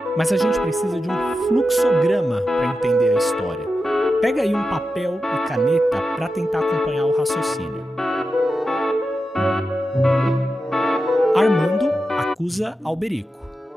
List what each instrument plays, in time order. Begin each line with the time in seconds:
0.05 soft synth lead B4
0.40 transistor combo organ B3 E4 G#4
0.56 soft synth lead G#4
0.73 soft synth lead G#4
0.91 soft synth lead E4
1.08 transistor combo organ B3 E4 G#4, soft synth lead F#4
1.42 soft synth lead G#4
1.59 soft synth lead B4
1.77 transistor combo organ B3 E4 G#4
2.47 transistor combo organ B3 E4 G#4
2.80 soft synth lead B4
3.16 transistor combo organ C#4 E4 A4
3.32 soft synth lead A4
3.49 soft synth lead A4
3.67 soft synth lead F#4
3.81 transistor combo organ C#4 E4, soft synth lead G#4 A4
3.85 transistor combo organ F#4
4.02 soft synth lead A4
4.37 soft synth lead C#5
4.53 transistor combo organ C#4 E4 G#4
5.23 transistor combo organ C#4 E4 A4
5.56 soft synth lead B4
5.91 transistor combo organ C#4 E4 A4
6.08 soft synth lead A4
6.25 soft synth lead A4
6.61 transistor combo organ C#4 E4 A4
6.94 soft synth lead A4
7.29 transistor combo organ C#4 E4 A4
7.98 transistor combo organ C#4 E4 F#4
8.33 soft synth lead B4
8.49 soft synth lead A4
8.67 transistor combo organ C#4 E4 A4
9.01 soft synth lead C#5
9.35 transistor combo organ C#4 E4 F#4
9.70 soft synth lead C#5
10.04 transistor combo organ C#4 E4 B4
10.72 transistor combo organ C#4 E4 A4
11.07 soft synth lead B4
11.25 soft synth lead A4
11.41 transistor combo organ D4 F#4 A4
11.60 soft synth lead C#5
11.77 soft synth lead D5
12.09 transistor combo organ D4 F#4 B4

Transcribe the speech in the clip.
Mas a gente precisa de um fluxograma para entender a história. Pega aí um papel e caneta para tentar acompanhar o raciocínio. Armando acusa Alberico.